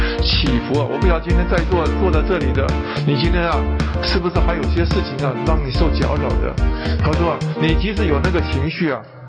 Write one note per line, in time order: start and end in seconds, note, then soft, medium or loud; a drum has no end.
0.00 0.22 A#3 medium
0.00 0.22 D4 medium
0.00 0.22 F4 medium
0.00 0.22 A#4 medium
0.19 0.30 A#1 medium
0.19 closed hi-hat medium
0.19 mid tom medium
0.19 cowbell medium
0.33 0.44 A#1 loud
0.33 mid tom loud
0.46 0.58 A#1 loud
0.46 0.70 A#3 medium
0.46 0.70 D4 medium
0.46 0.70 F4 medium
0.46 0.70 A#4 loud
0.46 snare loud
0.46 closed hi-hat medium
0.74 0.85 A#2 loud
0.74 closed hi-hat medium
0.88 1.11 A#3 medium
0.88 1.11 D4 medium
0.88 1.11 F4 medium
0.88 1.11 A#4 loud
1.02 1.13 A#1 loud
1.02 kick medium
1.02 closed hi-hat medium
1.30 1.41 A#1 loud
1.30 1.53 A#3 medium
1.30 1.53 D4 medium
1.30 1.53 F4 medium
1.30 1.53 A#4 loud
1.30 kick loud
1.30 closed hi-hat medium
1.44 1.55 A#1 medium
1.58 1.69 A#1 loud
1.58 snare loud
1.58 closed hi-hat medium
1.72 1.86 A#3 medium
1.72 1.84 D4 medium
1.72 1.84 F4 medium
1.72 1.86 A#4 medium
1.72 mid tom loud
1.85 2.19 D2 loud
1.85 2.52 A3 medium
1.85 2.52 D4 medium
1.85 2.52 F4 medium
1.85 2.52 A4 loud
1.85 closed hi-hat medium
2.13 kick loud
2.13 closed hi-hat medium
2.41 2.52 D2 loud
2.41 closed hi-hat medium
2.41 mid tom medium
2.41 cowbell medium
2.55 2.66 D2 loud
2.55 mid tom loud
2.69 2.80 D2 loud
2.69 2.92 A3 medium
2.69 2.92 D4 medium
2.69 2.92 F4 medium
2.69 2.92 A4 loud
2.69 snare loud
2.69 closed hi-hat medium
2.97 3.08 D3 loud
2.97 closed hi-hat medium
3.11 3.33 A3 medium
3.11 3.33 D4 medium
3.11 3.34 F4 medium
3.11 3.34 A4 loud
3.24 3.36 D2 loud
3.24 kick medium
3.24 closed hi-hat medium
3.52 3.63 D2 loud
3.52 3.75 A3 medium
3.52 3.75 D4 medium
3.52 3.75 F4 medium
3.52 3.75 A4 loud
3.52 closed hi-hat medium
3.66 3.77 D2 loud
3.80 3.91 D2 loud
3.80 snare loud
3.80 closed hi-hat medium
3.94 4.17 A3 medium
3.94 4.17 D4 medium
3.94 4.17 F4 medium
3.94 4.17 C5 loud
3.94 mid tom loud
4.08 4.19 C2 medium
4.08 closed hi-hat medium
4.36 4.47 D2 loud
4.36 4.66 A3 medium
4.36 4.66 D4 medium
4.36 4.66 F4 medium
4.36 4.66 A4 loud
4.36 kick loud
4.36 closed hi-hat medium
4.63 4.74 D2 loud
4.63 closed hi-hat medium
4.63 mid tom medium
4.77 4.88 D2 loud
4.77 mid tom loud
4.91 5.02 D2 loud
4.91 5.14 A3 medium
4.91 5.14 D4 medium
4.91 5.14 F4 medium
4.91 5.14 C5 loud
4.91 snare loud
4.91 closed hi-hat medium
5.19 5.30 D3 loud
5.19 closed hi-hat medium
5.33 5.56 A3 medium
5.33 5.56 D4 medium
5.33 5.56 F4 medium
5.33 5.56 A4 loud
5.47 5.58 D2 loud
5.47 kick medium
5.47 closed hi-hat medium
5.74 5.86 D2 loud
5.74 5.97 A3 medium
5.74 5.97 D4 medium
5.74 5.97 F4 medium
5.74 5.97 C5 loud
5.74 kick loud
5.74 closed hi-hat medium
5.88 5.99 D2 loud
6.02 6.13 D2 loud
6.02 snare loud
6.02 closed hi-hat medium
6.16 6.39 A3 medium
6.16 6.39 D4 medium
6.16 6.39 F4 medium
6.16 6.39 A4 loud
6.16 mid tom medium
6.30 6.41 D2 medium
6.30 kick medium
6.30 closed hi-hat medium
6.30 cowbell medium
6.58 6.69 D#2 loud
6.58 6.88 A#3 medium
6.58 6.88 D#4 medium
6.58 6.88 G4 medium
6.58 6.88 A#4 loud
6.58 kick loud
6.58 closed hi-hat medium
6.85 6.97 D#2 loud
6.85 closed hi-hat medium
6.85 mid tom medium
6.85 cowbell medium
6.99 7.11 D#2 medium
6.99 mid tom loud
7.13 7.24 D#2 loud
7.13 7.36 A#3 medium
7.13 7.36 D#4 medium
7.13 7.36 G4 medium
7.13 7.36 C5 loud
7.13 snare loud
7.13 closed hi-hat medium
7.41 7.52 D#3 loud
7.41 closed hi-hat medium
7.55 7.78 A#3 medium
7.55 7.78 D#4 medium
7.55 7.78 G4 medium
7.55 7.78 A#4 loud
7.69 7.80 D#2 loud
7.69 kick medium
7.69 closed hi-hat medium
7.97 8.08 D#2 loud
7.97 8.20 A#3 medium
7.97 8.20 D#4 medium
7.97 8.20 G4 medium
7.97 8.20 A#4 loud
7.97 closed hi-hat medium
8.10 8.22 D#2 loud
8.24 8.35 D2 medium
8.24 snare loud
8.24 closed hi-hat medium
8.38 8.61 A#3 medium
8.38 8.61 D#4 medium
8.38 8.61 G4 medium
8.38 8.61 A#4 loud
8.38 mid tom loud
8.52 8.63 F2 medium
8.52 closed hi-hat medium